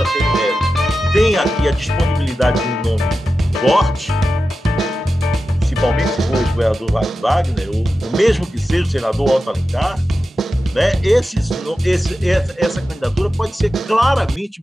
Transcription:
0.05 C5, muted clean electric guitar stroke, closed hi-hat
0.20 A1 D#4 A4 D5, kick, closed hi-hat
0.34 D#4 A4 D#5, snare
0.49 closed hi-hat
0.60 F1 C5, muted clean electric guitar stroke, closed hi-hat
0.76 D#4 A4 D5 D#5, closed hi-hat
0.89 muted fingered electric bass stroke, muted clean electric guitar stroke, kick, closed hi-hat
1.03 F1, muted clean electric guitar stroke
1.17 kick, closed hi-hat
1.31 D#4 A4 D5, snare, closed hi-hat
1.44 D#4 A4 D5, muted fingered electric bass stroke, snare
1.59 C2, kick, closed hi-hat
1.72 muted clean electric guitar stroke, kick, open hi-hat
1.86 G1 A4 D#5, closed hi-hat
1.90 D#4
2.00 F1 D#4 A4 D5, kick, closed hi-hat
2.15 muted clean electric guitar stroke, closed hi-hat
2.27 muted clean electric guitar stroke, closed hi-hat
2.41 A1 A4 D5, kick, closed hi-hat
2.46 D#4
2.55 snare
2.59 D#4 A4 D#5
2.84 F1, muted clean electric guitar stroke, closed hi-hat
2.98 D#4 A4 D5, closed hi-hat
3.11 muted clean electric guitar stroke, kick, closed hi-hat
3.26 F1, muted clean electric guitar stroke, closed hi-hat
3.39 kick, closed hi-hat
3.52 D#4 A4 D5, snare, closed hi-hat
3.67 D#4 A4 D5, muted fingered electric bass stroke, snare
3.81 C2, kick, closed hi-hat
3.95 muted clean electric guitar stroke, open hi-hat
4.08 G1 D#4 A4 D#5, closed hi-hat
4.22 F1 D#4 A4 D5, kick, closed hi-hat
4.38 muted clean electric guitar stroke
4.50 muted clean electric guitar stroke, closed hi-hat
4.65 A1 D#4 A4 D5, kick, closed hi-hat
4.78 D#4 A4 D#5, snare
4.93 closed hi-hat
5.05 F1, muted clean electric guitar stroke, closed hi-hat
5.21 D#4 A4 D5, closed hi-hat
5.34 muted clean electric guitar stroke, kick, closed hi-hat
5.48 F1, muted clean electric guitar stroke, closed hi-hat
5.62 C2, kick, closed hi-hat
5.76 A1 D#4 A4 D5, snare, closed hi-hat
5.90 C2 D#4 A4 D5
6.05 snare
6.17 F1, muted clean electric guitar stroke, snare
6.32 G1 D#4 A4 D#5, snare
6.46 F1, kick, closed hi-hat
6.61 closed hi-hat
6.74 closed hi-hat
6.88 A1, kick, closed hi-hat
7.02 snare
7.16 closed hi-hat
7.30 F1, closed hi-hat
7.44 closed hi-hat
7.57 muted fingered electric bass stroke, kick, closed hi-hat
7.72 F1, closed hi-hat
7.86 kick, closed hi-hat
8.00 snare, closed hi-hat
8.13 muted fingered electric bass stroke, snare
8.28 C2, kick, closed hi-hat
8.42 closed hi-hat
8.56 G1, closed hi-hat
8.70 F1, kick, closed hi-hat
8.85 closed hi-hat
8.98 closed hi-hat
9.12 A1, closed hi-hat
9.26 snare
9.41 closed hi-hat
9.54 F1, closed hi-hat
9.69 closed hi-hat
9.82 kick, closed hi-hat
9.96 F1, closed hi-hat
10.10 kick, closed hi-hat
10.24 closed hi-hat
10.37 muted fingered electric bass stroke, snare
10.52 C2, kick, closed hi-hat
10.66 kick, closed hi-hat
10.80 G1, closed hi-hat
10.93 F1, kick, closed hi-hat
11.09 closed hi-hat
11.22 closed hi-hat
11.36 A1, kick, closed hi-hat
11.50 snare
11.65 closed hi-hat
11.77 F1, closed hi-hat
11.93 closed hi-hat
12.05 muted fingered electric bass stroke, kick, closed hi-hat
12.20 F1, closed hi-hat
12.34 kick, closed hi-hat
12.48 closed hi-hat
12.62 muted fingered electric bass stroke, snare
12.75 C2, kick, closed hi-hat
12.90 closed hi-hat
13.04 G1, closed hi-hat
13.17 F1, kick, closed hi-hat
13.33 closed hi-hat
13.46 closed hi-hat
13.60 A1, kick, closed hi-hat
13.74 snare
13.88 closed hi-hat
14.02 F1, closed hi-hat
14.15 closed hi-hat
14.29 muted fingered electric bass stroke, kick, closed hi-hat

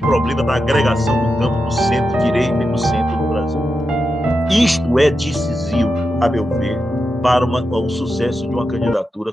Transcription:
0.03 D#2 C6
0.39 A#2
0.73 A2 A#5
1.07 A#2 A5
1.43 D#2
1.78 G3 G5
2.14 F3 D#5
2.50 A#2
2.83 D#2 G5
3.20 D#3
3.55 D3
3.89 D#3 F5
4.24 E2 E5
4.62 E3
4.98 D3
5.34 E3 D5
5.73 F2 D5
6.14 C3
6.51 A#2 C5
6.92 C3
7.31 F2
7.70 A3
8.10 G3
8.49 C3
8.81 A#2
8.87 A#4

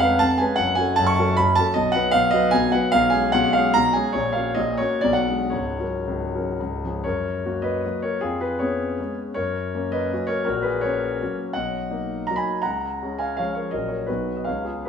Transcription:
Already playing: F1 F2 G#3 C#4 B4 F#5 G#5
0.00 G#3 C#4 B4 F5
0.19 F1 F2 A5
0.38 G#3 C#4 B4 G#5
0.56 F#1 F#2 F#5
0.75 F#3 C#4 A4 G#5
0.96 F#1 F#2 A5
1.06 C#6
1.19 F#3 C#4 A4
1.37 F#1 F#2 B5
1.55 F#3 C#4 A4 A5
1.74 B1 B2 D#5
1.92 F#3 B3 B4 F#5
2.11 B1 B2 F5
2.31 F#3 B3 B4 D#5
2.51 B1 B2 G#5
2.72 F#3 B3 B4 F#5
2.92 B1 B2 F5
3.10 G#3 C#4 G#4 G#5
3.32 B1 B2 F#5
3.53 G#3 C#4 G#4 F5
3.74 B1 B2 A#5
3.93 G#3 C#4 G#4 G#5
4.13 A#1 A#2 C#5
4.33 A#3 C#4 F#4 F5
4.55 A#1 A#2 D#5
4.78 A#3 C#4 F#4 C#5
5.01 B1 B2 D5
5.13 F#5
5.28 G#3 D4 G#4
5.50 C#1 C#2 C#5
5.80 F#3 C#4 A#4
6.08 C#1 C#2
6.35 F#3 C#4 A#4
6.60 C#1 C#2
6.84 F3 C#4 G#4
7.04 F#2 A#4 C#5
7.46 A#3 F#4
7.62 B4 D#5
7.86 F#3 A#3 F#4
8.02 A#4 C#5
8.21 F2 F4 G#4
8.41 G#4 B4
8.59 B3 C#4 G#4 C#5
9.00 G#3 B3 C#4
9.34 F#2 A#4 C#5
9.75 A#3 C#4
9.92 B4 D#5
10.13 F#3 A#3 C#4
10.27 A#4 C#5
10.45 A#1 F#4 A#4
10.62 G#4 B4
10.81 A#3 C#4 A#4 C#5
11.22 F#3 A#3 C#4
11.53 B1 D#5 F#5
11.90 A#3 D#4
12.27 F#3 A#3 D#4 A#5
12.36 G#5 B5
12.62 C#2 F#5 A#5
13.03 G#3 C#4
13.19 F5 G#5
13.37 F3 G#3 C#4 C#5 F5
13.55 A#4 C#5
13.71 A#1 F#3 C#4 A#4 D#5
13.88 A#4 C#5
14.06 B1 F#3 B3 F#4 B4
14.10 D#4
14.36 D#5
14.44 C#2 C#3 B3 C#5 F5
14.48 C#4
14.65 F4 G#4
14.85 B4

